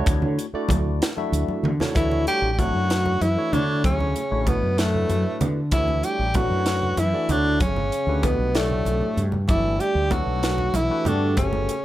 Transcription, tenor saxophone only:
1.96 E4
2.27 G4
2.51 G4
2.58 F#4
3.22 E4
3.53 D4
3.85 C#4
4.48 B3
4.78 A3
5.73 E4
6.04 G4
6.35 F#4
6.99 E4
7.31 D4
7.62 C#4
8.23 B3
8.56 A3
9.50 E4
9.81 G4
10.12 F#4
10.76 E4
11.07 D4
11.38 C#4

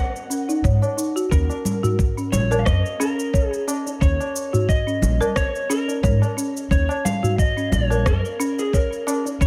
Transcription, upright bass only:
0.64 G#2
1.32 D#2
2.33 A#1
2.66 F#2
4.01 D#2
5.02 A#1
6.03 G#2
6.71 D#2
7.72 A#1
8.06 F#2
9.41 D#2

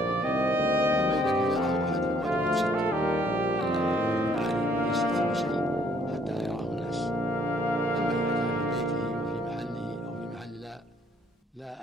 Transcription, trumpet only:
Already playing: D5
0.24 G5
1.57 F5
2.25 F5
2.93 A#4
3.62 D#5
4.35 F5
6.59 F5

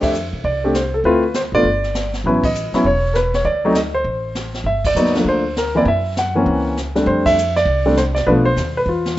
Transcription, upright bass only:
Already playing: F2
0.33 C3
0.44 C2
1.04 D2
1.52 A1
1.63 G1
2.24 A1
2.73 muted upright bass stroke
2.84 E1
3.44 D2
4.04 A1
4.64 G1
4.95 D2
5.25 D2
5.85 F#2
6.46 C#2
7.06 F2
7.65 C2
8.27 B1
8.56 D#2
8.86 E2

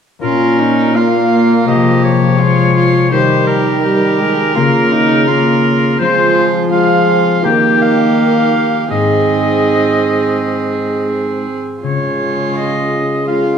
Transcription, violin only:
0.23 F4
0.59 D#4
0.96 F4
1.68 G4
2.39 F4
2.76 F4
3.12 G4
3.83 G4
4.56 F4
4.92 D#4
5.28 F4
6.00 F4
6.72 F4
7.44 G4
8.90 G#4
11.82 F4
13.28 F4

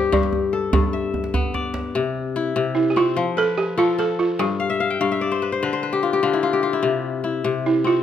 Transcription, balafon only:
Already playing: C5
0.13 D5
2.75 E4
2.90 G4
2.97 F4
3.38 A4
3.58 G4
3.79 F4
3.99 A4
4.19 F4
4.39 G4
7.66 E4
7.87 F4

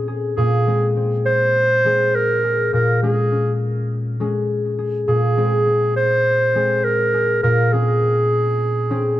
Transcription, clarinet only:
0.37 G#4
1.26 C5
2.15 A#4
2.74 A#4
3.03 G#4
5.08 G#4
5.96 C5
6.84 A#4
7.43 A#4
7.73 G#4

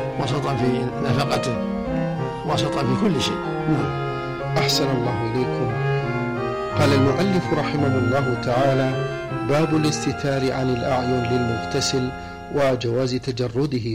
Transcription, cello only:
Already playing: C3
0.61 A#2
0.92 C#3
1.23 F3
1.55 G3
1.86 E3
2.18 C3
2.50 E3
2.81 G3
3.13 F3
3.44 D#3
3.76 C#3
4.08 C3
4.41 C#3
4.73 D#3
5.04 F3
5.38 D#3
5.70 C#3
6.03 B2
6.37 A#2
6.72 G#2
7.07 C3
7.42 A#2
7.78 G#2
8.15 A#2
8.51 C3
8.90 C#3
9.29 C3
9.70 A#2
10.13 F2

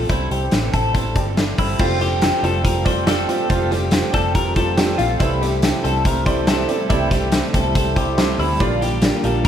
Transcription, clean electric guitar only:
0.10 E4
0.32 G4
0.74 A4
0.95 A4
1.17 G4
1.59 E4
1.80 F4
2.01 G4
2.44 A4
2.64 A#4
2.86 C5
3.07 A4
3.50 F4
3.71 G4
4.14 A4
4.35 A#4
4.56 A4
4.98 F4
5.20 E4
5.41 G4
5.84 A4
6.05 A#4
6.26 C5
6.47 A4
6.90 E4
7.11 G4
7.54 A4
7.76 A4
7.97 G4
8.39 E4
8.60 F4
8.81 G4
9.24 A4

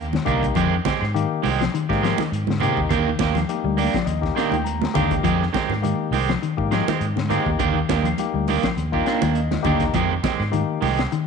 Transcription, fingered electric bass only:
Already playing: D#2
0.27 C2
0.56 F2
1.02 G#2
1.44 C2
1.90 G#2
2.32 G#2
2.77 D#2
2.90 D#2
3.20 D#2
3.64 D2
3.94 muted fingered electric bass stroke
4.07 D#2
4.51 D#2
4.96 D#2
5.25 F2
5.69 G#2
6.11 C2
6.58 G#2
7.01 G#2
7.46 D#2
7.60 D#2
7.89 D#2
8.34 D2
8.63 muted fingered electric bass stroke
8.77 D#2
9.22 D#2
9.65 D#2
9.95 F2
10.40 G#2
10.82 C2

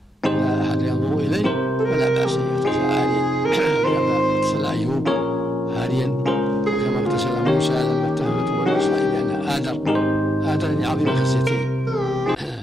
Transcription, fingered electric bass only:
0.25 G#1
1.05 A#1
1.45 C2
2.26 E1
2.66 F1
3.46 G1
3.86 G#1
4.66 A1
5.06 A#1
5.87 C2
6.26 C#2
7.06 D2
7.46 D#2
8.27 F2
8.66 G2
9.46 G1
9.86 G#1
10.67 A#1
11.07 C2
11.87 E1
12.27 F1

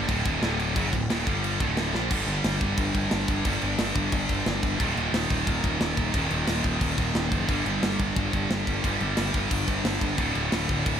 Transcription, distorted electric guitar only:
0.08 D2 A2 D3
0.25 D#2 A#2 D#3
0.42 D2 A2 D3
0.76 F#2 C#3 F#3
0.93 D2 A2
1.10 D#2 A#2 D#3
1.26 G2 D3 G3
1.60 D2 A2 D3
1.94 A#2 F3 A#3
2.10 G2 D3 G3
3.45 G2 D3 G3
4.78 D#2 A#2 D#3
6.13 D#2 A#2 D#3
7.47 G2 D3 G3
8.84 G2 D3 G3
10.17 D2 A2 D3

